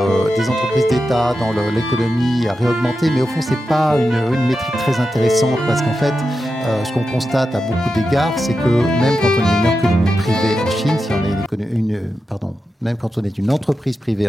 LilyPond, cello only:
\new Staff \with { instrumentName = "Cello" } { \clef bass \time 3/4 \key a \minor \tempo 4 = 142 a,4 a,4 d,4 | e,4 e,4 e,4 | a,4 a,4 a,4 | a,4 a,4 a,4 |
a,4 d4 d4 | c2~ c8 r8 | f,8 e,16 f,16 e,8 c,8 d,8 e,8 | a,8 g,8 f,8 e,8 f,8 g,8 |
a,2 d,4 | }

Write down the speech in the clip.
des entreprises d'État dans l'économie a réaugmenté, mais au fond, c'est pas une, une, métrique très intéressante parce qu'en fait, ce qu'on constate à beaucoup d'égards, c'est que même quand on est une économie privée en Chine, si on est une, une pardon, même quand on est une entreprise privée